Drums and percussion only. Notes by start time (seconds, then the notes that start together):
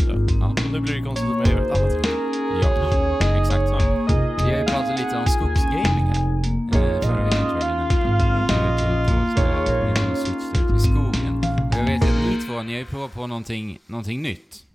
0.28 kick, closed hi-hat
0.57 snare, closed hi-hat
0.87 closed hi-hat
1.16 closed hi-hat
1.45 kick, closed hi-hat
1.75 closed hi-hat
2.04 snare, closed hi-hat
2.33 closed hi-hat
2.62 kick, closed hi-hat
2.92 kick, closed hi-hat
3.21 snare, closed hi-hat
3.50 closed hi-hat
3.80 kick, snare, closed hi-hat
4.09 kick, closed hi-hat
4.39 closed hi-hat
4.68 snare, closed hi-hat
4.97 closed hi-hat
5.26 kick, closed hi-hat
5.56 kick, closed hi-hat
5.85 snare, closed hi-hat
6.14 closed hi-hat
6.44 closed hi-hat
6.73 kick, closed hi-hat
7.02 closed hi-hat
7.32 snare, closed hi-hat
7.61 closed hi-hat
7.90 kick, snare, closed hi-hat
8.20 kick, closed hi-hat
8.49 snare, closed hi-hat
8.78 closed hi-hat
9.08 kick, closed hi-hat
9.37 kick, closed hi-hat
9.66 closed hi-hat
9.96 snare, closed hi-hat
10.25 closed hi-hat
10.55 kick, closed hi-hat
10.84 kick, closed hi-hat
11.14 snare, closed hi-hat
11.43 closed hi-hat, high tom
11.58 mid tom
11.72 closed hi-hat, mid tom
11.87 floor tom
12.02 kick, crash